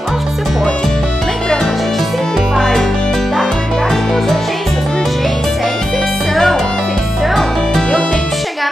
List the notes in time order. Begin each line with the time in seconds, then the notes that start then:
0.07 D2 D3 D4
0.27 D4
0.45 C#2 D3 A3 D4 F#4
0.64 A3 D4 F#4 C#5
0.83 B1 D3 A3 D4 F#4 D5
1.02 D4 F#4 E5
1.21 A1 A2 E4 F#5
1.41 A3 F5
1.60 E3 A3 C#4 E4 G4 E5
1.80 A3 D5
1.98 E3 A3 C#4 E4 C#5
2.17 E3 C#4 E4 A4
2.36 G1 G2 G3 B4
2.56 B3 D5
2.75 G3 B3 D4 G4 C#5
2.94 D4 D5
3.13 G3 B3 D4 G4 B4
3.32 D4 C5
3.51 A1 A2 E4 C#5
3.71 A3 B4
3.90 E3 A3 C#4 E4 G4 A4
4.09 A3 G4
4.28 E3 A3 C#4 E4 A4
4.47 E3 C#4 E4 G4
4.66 D2 D3 D4 F#4
4.86 D4 A4
5.05 B2 D4 B4
5.25 A3 C#5
5.44 A2 D4 D5
5.63 D4 F5
5.82 G1 G2 D4 G5
6.01 G4
6.20 F#2 D4
6.40 G3 D5
6.59 G2 B3 F5
6.78 D4 E5
6.97 A1 A2 A3
7.17 B3
7.36 E3 B3 C#4 E4 G4
7.55 C#4 E4 D5
7.74 E3 B3 C#4 E4 G4 E5
7.93 C#4 E4
8.12 D2 D3 A3
8.32 D4 D5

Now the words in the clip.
Lógico que você pode. Lembrando, a gente sempre vai dar prioridade para as urgências. Urgência é infecção. Infecção, eu tenho que chegar